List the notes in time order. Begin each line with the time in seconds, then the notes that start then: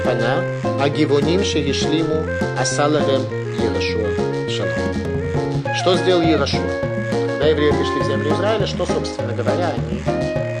Already playing: C5
0.05 C3 C4 F4 A4, high conga, short guiro
0.18 C5, short guiro
0.34 C3, high conga, long guiro
0.63 A2 C4 F4 C5, high conga, short guiro
0.78 short guiro
0.92 A#2 A#4, high conga, long guiro
1.08 G#4
1.22 F2 C#4 F4 A#4, high conga, short guiro
1.38 A#4, short guiro
1.53 F2, high conga, long guiro
1.68 G#4, high conga
1.82 C#3 C#4 F4 A#4, high conga, short guiro
1.98 A4, short guiro
2.12 F2, high conga, long guiro
2.27 C5
2.41 C3 C4 F4 A4, high conga, short guiro
2.56 C5, short guiro
2.71 C3, high conga, long guiro
2.99 A2 C4 F4 C5, high conga, short guiro
3.15 short guiro
3.29 A#2 A#4, high conga, long guiro
3.45 G#4
3.58 F2 C#4 F4 A#4, high conga, short guiro
3.74 A#4, short guiro
3.88 F2, high conga, long guiro
4.04 G#4
4.18 C#3 C#4 F4 A#4, high conga, short guiro
4.33 A#4, short guiro
4.48 A#2, high conga, long guiro
4.63 C#5
4.76 F2 C#4 F4 A#4, high conga, short guiro
4.86 high conga
4.93 A#4, high conga, short guiro
5.05 F2 G#4, low conga, long guiro
5.14 low conga
5.21 A#4, low conga
5.34 C#3 C#4 F4 A4, low conga, short guiro
5.45 low conga
5.51 low conga, short guiro
5.65 A#2 G#5, cowbell, high conga, long guiro
5.80 F5
5.94 C#4 F4 A#4 G#5, cowbell, high conga, short guiro
6.09 F5, short guiro
6.23 F2 F5, cowbell, high conga, low conga, long guiro
6.38 high conga
6.53 F2 C#4 F4 A#4 C#5, cowbell, high conga, low conga, short guiro
6.68 short guiro
6.83 A#2, cowbell, high conga, low conga, long guiro
6.97 high conga
7.12 C#4 F4 A#4, cowbell, high conga, short guiro
7.28 C#5, short guiro
7.42 F2 A#4, cowbell, high conga, low conga, long guiro
7.58 F4
7.70 F2 C#4 F4 G4, cowbell, high conga, low conga, short guiro
7.86 short guiro
8.00 G#2, cowbell, high conga, low conga, long guiro
8.15 high conga
8.30 C4 D#4 G#4, cowbell, high conga, short guiro
8.45 short guiro
8.60 D#2, cowbell, high conga, low conga, long guiro
8.74 high conga
8.89 D#2 C4 D#4 G#4, cowbell, high conga, short guiro
9.04 short guiro
9.19 G#2, cowbell, high conga, long guiro
9.48 C4 D#4 G#4, cowbell, high conga, short guiro
9.62 short guiro
9.77 D#2, cowbell, high conga, low conga, long guiro
9.92 high conga
10.06 D#2 C4 D#4 F4 D#5, cowbell, low conga, low timbale, short guiro
10.21 low conga, short guiro
10.36 A#2, cowbell, high conga, low conga, long guiro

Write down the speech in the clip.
пана, а гивоним шеешлиму асаларем Ерашуа шалом. Что сделал Ерашуа? Когда евреи пришли в землю Израиля, что, собственно говоря, они